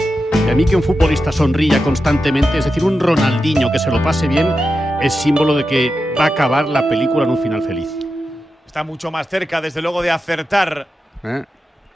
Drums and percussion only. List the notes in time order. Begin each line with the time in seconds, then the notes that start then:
0.00 closed hi-hat
0.33 snare, closed hi-hat
0.67 kick, closed hi-hat
1.01 kick, closed hi-hat
1.35 closed hi-hat
1.70 snare, closed hi-hat
2.06 closed hi-hat
2.42 kick, closed hi-hat
2.79 closed hi-hat
3.17 snare, closed hi-hat
3.55 closed hi-hat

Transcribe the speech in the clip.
Y a mí que un futbolista sonría constantemente, es decir, un Ronaldinho que se lo pase bien, es símbolo de que va a acabar la película en un final feliz. Está mucho más cerca, desde luego, de acertar ¿eh?